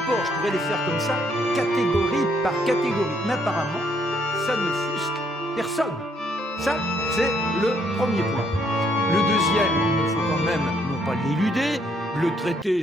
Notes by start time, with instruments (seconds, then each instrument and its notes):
Already playing: cello E3, violin E4 G6, viola E4
0.11 cello C#3, violin F4
0.30 violin G4
0.50 cello D3, viola D4, violin A4 F6
0.90 cello A2, violin B4
1.09 violin C5
1.29 cello A#2, viola F4, violin D5 D6
1.70 violin D5 A#5
1.91 violin D6
2.10 cello E3, viola G4, violin C5 A#5
2.50 cello D3, viola F4, violin C6
2.71 violin D6
2.90 cello A2, viola E4, violin C#5 E6
3.31 viola D4, violin F6
3.51 violin G6
3.71 cello D3, viola F4, violin D5 F6
4.13 viola A4
4.33 viola G4
4.54 viola F4
4.96 viola E4
5.16 viola D4
5.37 viola F4
5.78 viola E4
5.99 viola D4
6.17 viola A3, violin D5 E6
6.38 violin C5
6.57 cello D2, violin A#4
6.77 cello F2, violin A4
6.97 cello D2, violin A#4
7.37 cello E2, violin A4
7.58 cello F2
7.77 cello G2, violin A#4 D6
8.17 cello A2
8.37 cello A#2
8.56 cello A2, viola C#4, violin C#5 C#6
8.97 cello G2, violin A#4
9.17 cello F2
9.37 cello E2, viola E4, violin A4
9.56 violin G4
9.77 cello A2, violin A4
9.97 violin A#4
10.16 cello F2, viola A3, violin C5 D6
10.37 violin A#4
10.58 violin A4
10.78 violin G4
10.97 cello G2, viola A#3, violin A4
11.38 cello A2, viola C4, violin G4
11.59 violin A#4
11.78 cello A#2, viola A#3, violin G4
12.18 cello D3, violin A4
12.39 violin A#4
12.57 cello C3, viola A3, violin C5